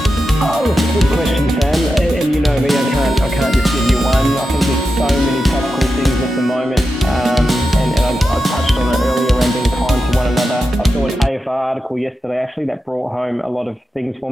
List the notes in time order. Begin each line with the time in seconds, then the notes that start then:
Already playing: D#3 A#3 C#4 D#4 F#4 C#5
0.05 D#2 G#3 D#5, kick, closed hi-hat
0.17 A#3, closed hi-hat
0.29 D#3 A#3 D#4 C#5, kick, closed hi-hat
0.41 C#4, closed hi-hat
0.53 A#4, muted clean electric guitar stroke, closed hi-hat
0.65 D#2 D#4, closed hi-hat
0.77 D#2 D#3 A#3 C#4 D#4 F#4 A#4 C#5, snare, tambourine
0.89 C#4, closed hi-hat
1.01 B1 B2 F#3 B3 C#4 D#4 F#4 B4 C#5, muted clean electric guitar stroke, kick, open hi-hat
1.13 B3, closed hi-hat
1.25 B1 A#3, closed hi-hat
1.37 closed hi-hat
1.49 F#3 B3, closed hi-hat
1.61 D#2, muted clean electric guitar stroke, kick, closed hi-hat
1.73 B1, muted clean electric guitar stroke, snare, tambourine
1.85 closed hi-hat
1.97 C#2 A#3, kick, closed hi-hat
2.09 B3, closed hi-hat
2.21 B2 F#3 B3 C#4, closed hi-hat
2.33 B1, muted clean electric guitar stroke, closed hi-hat
2.45 B2, kick, closed hi-hat
2.57 B3, closed hi-hat
2.69 B2 F#3 A#3 B3 C#4 D#4 F#4 B4 C#5, snare, tambourine
2.81 closed hi-hat
2.93 A1 A#4, muted clean electric guitar stroke, open hi-hat
3.05 G#3, closed hi-hat
3.17 A#1 F#2 C#3 F#3 A#3 C#4 F4 F#4 C#5, kick, closed hi-hat
3.29 closed hi-hat
3.41 C#3 F#3 A#3 F5, closed hi-hat
3.53 C#2, muted clean electric guitar stroke, kick, closed hi-hat
3.65 A#1 D#5, muted clean electric guitar stroke, snare, tambourine
3.77 closed hi-hat
3.89 A#1 G#3, kick, closed hi-hat
4.01 A#3, closed hi-hat
4.13 F#2 A#2 C#3 F#3 C#5, kick, closed hi-hat
4.25 C#4, closed hi-hat
4.37 A#4, muted clean electric guitar stroke, closed hi-hat
4.49 C#2 D#4, closed hi-hat
4.61 C#2 F#2 C#3 F#3 A#3 C#4 F4 F#4 C#5, snare, tambourine
4.73 C#4, closed hi-hat
4.85 A#1, muted clean electric guitar stroke, open hi-hat
4.97 A#3, closed hi-hat
5.08 B1 B2 F#3 B3 C#4 D#4 F#4 B4 C#5, kick, snare, crash
5.44 B1 B2 F#3 B3 C#4 D#4 F#4 C#5, kick, snare
5.59 G#4
5.81 B1 B2 F#3 B3 C#4 D#4 F#4 C#5, kick, snare
6.05 B1 B2 F#3 B3 C#4 D#4 F#4, kick, snare
6.77 B1 B2 F#3 B3 C#4 D#4 F#4, kick, snare, crash
7.01 D#2 F#3 A#3 D#4 F#4 C#5, kick, closed hi-hat
7.25 A#3 D#4 F#4 C#5, closed hi-hat
7.37 D#3, muted clean electric guitar stroke, kick
7.49 A#4, muted clean electric guitar stroke, snare, closed hi-hat, tambourine
7.61 D#2
7.73 D#3 G#3, kick, closed hi-hat
7.85 A#3
7.97 A#4, kick, closed hi-hat
8.09 C#4
8.21 D#2 C#5, muted clean electric guitar stroke, kick, closed hi-hat
8.33 D#4
8.45 snare, closed hi-hat, tambourine
8.57 D#2 C#4
8.69 B1 B3 D#4 F#4 B4 C#5, muted clean electric guitar stroke, kick, closed hi-hat
8.81 A#1 B3
8.93 B1 A#3 C#5, closed hi-hat
9.17 B3 D#4 F#4 C#5, closed hi-hat
9.29 B1, muted clean electric guitar stroke, kick
9.40 A#4, muted clean electric guitar stroke, snare, closed hi-hat, tambourine
9.65 A#1 A#3, kick, closed hi-hat
9.77 B3
9.88 C#4 G#4, kick, closed hi-hat
10.01 B1, muted clean electric guitar stroke
10.13 F#4, kick, closed hi-hat
10.25 A#1 B3
10.37 A#3, snare, closed hi-hat, tambourine
10.61 A1 B3 D#4 F#4 C#5, muted clean electric guitar stroke, closed hi-hat
10.73 G#3, closed hi-hat
10.85 A#1 F#3 A#3 F4 F#4 C#5, kick, closed hi-hat
11.09 A#3 F4 F#4 C#5, closed hi-hat
11.21 A#2, muted clean electric guitar stroke, kick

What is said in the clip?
Oh, look, good question, Sam. And, and, you know me, I can't, I can't just give you one. I think there's so many topical things at the moment, um, and, and I, I, touched on it earlier around being kind to one another. I saw an AFR article yesterday actually that brought home a lot of things for